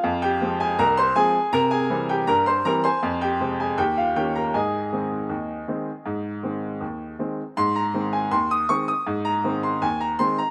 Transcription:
<<
  \new Staff \with { instrumentName = "Upright piano" } { \time 2/4 \key aes \major \tempo 4 = 80 <f' f''>16 <g' g''>8 <aes' aes''>16 <bes' bes''>16 <c'' c'''>16 <aes' aes''>8 | <bes' bes''>16 <aes' aes''>8 <g' g''>16 <bes' bes''>16 <c'' c'''>16 <bes' bes''>16 <c'' aes'' c'''>16~ | <c'' aes'' c'''>16 <g' g''>8 <aes' aes''>16 <g' g''>16 <f' f''>16 <g' g''>16 <bes' bes''>16 | <aes' ees'' aes''>2~ |
<aes' ees'' aes''>4. r8 | c'''16 bes''8 aes''16 c'''16 ees'''16 des'''16 ees'''16~ | ees'''16 bes''8 c'''16 aes''16 bes''16 c'''16 bes''16 | }
  \new Staff \with { instrumentName = "Upright piano" } { \clef bass \time 2/4 \key aes \major f,8 <f aes c'>8 c,8 <f aes c'>8 | c8 <e g c'>8 g,8 <e g c'>8 | f,8 <c aes c'>8 ees,8 <ees bes des'>8 | aes,8 <ees aes c'>8 ees,8 <ees aes c'>8 |
aes,8 <ees aes c'>8 ees,8 <ees aes c'>8 | aes,8 <ees aes c'>8 ees,8 <ees aes c'>8 | aes,8 <ees aes c'>8 ees,8 <ees aes c'>8 | }
>>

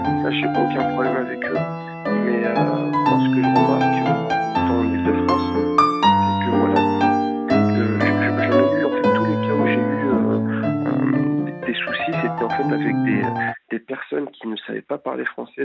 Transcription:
<<
  \new Staff \with { instrumentName = "Grand piano" } { \time 3/4 \key a \minor \tempo 4 = 120 g''8. f''16 g''8 f''8 e''8. d''16 | e''4 d''8. e''16 gis''8. b''16 | a''8. g''16 a''8 g''8 f''8 g''8 | \key d \minor a''4. c'''4 d'''8 |
bes''4. a''8 g''8 r8 | e''4 d''8. e''16 cis''8. b'16 | b'4 a'4 r4 | e''4 d''4 c''8 d''16 f''16 |
e''16 f''16 a''16 g''4. a''16 g''16 f''16 | }
  \new Staff \with { instrumentName = "Grand piano" } { \time 3/4 \key a \minor d4 <b f' b'>4 <b f' b'>4 | e4 <gis e' b'>4 <d e e' b'>4 | c4 <e e' a'>4 <e e' a'>4 | \key d \minor f,4 <f d' a'>4 <f d' a'>4 |
g,4 <bes d' g'>4 <bes d' g'>4 | gis,4 <b d' e'>4 <b d' e'>4 | a,4 <a d' f'>4 <a, a cis' e'>4 | d8 c8 d8 f4. |
e4 d8 c8 bes,4 | }
>>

